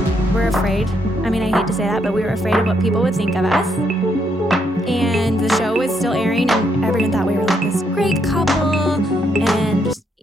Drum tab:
CL |-x----x----x----|x----x----x----x|----x----x----x-|---x----x----x--|
CP |----x-------x---|----x-------x---|----x-------x---|----x-------x---|

CL |-x----x----x----|
CP |----x-------x---|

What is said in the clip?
were afraid. I mean i hate to say that but we were afraid of what people would think of us and the show was still airing and everyone thought we were like this great couple and